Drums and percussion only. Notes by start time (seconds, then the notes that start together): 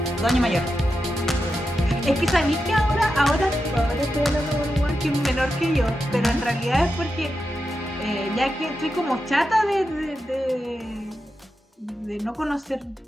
0.06 closed hi-hat
0.18 closed hi-hat
0.30 kick, clap, closed hi-hat
0.42 closed hi-hat
0.55 closed hi-hat, high tom
0.67 closed hi-hat
0.79 kick, closed hi-hat
0.92 closed hi-hat
1.04 closed hi-hat
1.17 closed hi-hat
1.29 kick, clap, closed hi-hat
1.42 closed hi-hat
1.54 closed hi-hat
1.67 closed hi-hat
1.78 kick, closed hi-hat
1.91 closed hi-hat, high tom
2.03 closed hi-hat
2.16 closed hi-hat
2.28 kick, clap, closed hi-hat
2.41 closed hi-hat
2.53 closed hi-hat
2.66 closed hi-hat
2.78 kick, closed hi-hat
2.90 closed hi-hat, high tom
3.02 closed hi-hat
3.16 closed hi-hat
3.27 kick, clap, closed hi-hat
3.39 closed hi-hat
3.52 closed hi-hat
3.65 closed hi-hat
3.77 kick, closed hi-hat
3.90 closed hi-hat
4.03 closed hi-hat
4.14 closed hi-hat
4.26 kick, clap, closed hi-hat
4.40 closed hi-hat
4.51 closed hi-hat, high tom
4.64 closed hi-hat
4.76 kick, closed hi-hat
4.89 closed hi-hat, high tom
5.01 closed hi-hat
5.14 closed hi-hat
5.26 kick, clap, closed hi-hat
5.38 closed hi-hat
5.51 closed hi-hat
5.63 closed hi-hat
5.75 kick, closed hi-hat
5.88 closed hi-hat, high tom
6.01 closed hi-hat
6.13 closed hi-hat
6.25 kick, clap, closed hi-hat
6.38 closed hi-hat
6.49 closed hi-hat
6.62 closed hi-hat
6.75 kick, crash